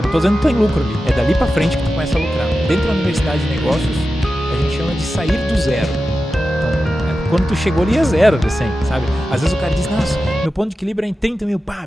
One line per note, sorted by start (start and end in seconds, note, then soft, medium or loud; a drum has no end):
0.01 0.85 C#2 medium
0.01 1.05 C#3 medium
0.01 2.12 F3 medium
0.01 1.07 G#3 medium
0.01 2.11 C#4 medium
0.01 1.08 C#4 medium
0.01 2.11 G#4 medium
0.01 1.12 G#4 medium
0.01 kick loud
0.01 floor tom medium
0.42 floor tom medium
0.69 floor tom medium
0.95 mid tom medium
1.06 1.49 C#2 medium
1.06 2.11 C#3 medium
1.06 2.12 G#3 medium
1.06 2.13 C#4 medium
1.06 kick loud
1.06 floor tom medium
1.11 2.11 C#5 loud
1.35 kick medium
1.48 floor tom medium
1.61 2.02 A#1 medium
1.61 snare medium
1.74 floor tom medium
1.86 mid tom medium
2.10 3.14 D#2 medium
2.10 2.94 D#2 medium
2.10 3.16 A#2 medium
2.10 kick loud
2.10 floor tom medium
2.14 3.17 D#3 medium
2.14 4.22 G3 medium
2.14 4.22 D#4 medium
2.14 4.22 A#4 medium
2.14 2.69 C5 loud
2.52 floor tom medium
2.65 3.14 A#4 medium
2.65 mid tom medium
2.78 floor tom medium
3.05 mid tom medium
3.14 4.20 D#2 medium
3.14 3.59 D#2 medium
3.14 4.21 A#2 medium
3.14 3.26 B4 medium
3.14 kick loud
3.14 floor tom medium
3.19 4.22 D#3 medium
3.26 3.39 A#4 medium
3.39 3.51 B4 medium
3.51 3.95 A#4 medium
3.58 floor tom medium
3.71 3.95 A#1 medium
3.71 snare medium
3.84 floor tom medium
3.84 mid tom medium
3.96 4.20 C2 medium
3.96 mid tom medium
4.21 5.04 C#2 medium
4.21 5.25 C#3 medium
4.21 6.30 F3 medium
4.21 5.26 G#3 medium
4.21 6.31 C#4 medium
4.21 6.30 G#4 medium
4.21 5.32 G#4 medium
4.21 kick loud
4.21 floor tom medium
4.25 5.27 C#4 loud
4.62 floor tom medium
4.88 floor tom medium
5.15 mid tom medium
5.26 5.69 C#2 medium
5.26 6.30 C#3 medium
5.26 6.31 G#3 medium
5.26 6.32 C#4 medium
5.26 6.34 C#5 loud
5.26 kick loud
5.26 floor tom medium
5.55 kick medium
5.69 floor tom medium
5.81 6.21 C#2 medium
5.81 snare medium
5.95 floor tom medium
6.08 mid tom medium
6.30 7.34 D#2 medium
6.30 7.14 D#2 medium
6.30 7.35 A#2 medium
6.30 7.37 D#3 medium
6.30 8.40 G3 medium
6.30 8.40 D#4 medium
6.30 8.40 A#4 medium
6.30 6.82 C5 medium
6.30 kick medium
6.35 floor tom medium
6.73 floor tom medium
6.86 8.12 A#4 medium
6.86 mid tom medium
7.00 floor tom medium
7.26 mid tom medium
7.35 8.39 D#2 medium
7.35 7.78 D#2 medium
7.35 8.40 A#2 medium
7.35 8.41 D#3 medium
7.35 kick loud
7.35 floor tom medium
7.78 floor tom medium
7.90 8.30 D#2 medium
7.90 snare medium
8.03 floor tom medium
8.03 mid tom medium
8.16 mid tom medium
8.40 9.22 C#2 medium
8.40 9.42 C#3 medium
8.40 10.46 F3 medium
8.40 9.44 G#3 medium
8.40 10.46 C#4 medium
8.40 9.46 C#4 loud
8.40 10.46 G#4 medium
8.40 9.10 G#4 medium
8.40 kick loud
8.40 floor tom medium
8.82 floor tom medium
9.08 9.43 G4 medium
9.08 floor tom medium
9.33 mid tom medium
9.43 10.46 C#3 medium
9.43 10.46 G#3 medium
9.43 10.46 C#4 medium
9.43 9.98 C#5 loud
9.43 kick loud
9.43 floor tom medium
9.48 9.87 C#2 medium
9.73 kick medium
9.85 floor tom medium
9.98 10.38 D2 medium
9.98 10.25 C5 medium
9.98 snare medium
10.11 floor tom medium
10.25 10.46 C#5 loud
10.25 mid tom medium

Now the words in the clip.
Não estou dizendo que tu tem lucro ali. É dali para frente que tu começa a lucrar. Dentro da universidade de negócios, a gente chama de sair do zero. Então, quando tu chegou ali é zero de 100, sabe? Às vezes o cara diz, nossa, meu ponto de equilíbrio é em 30 mil, pá,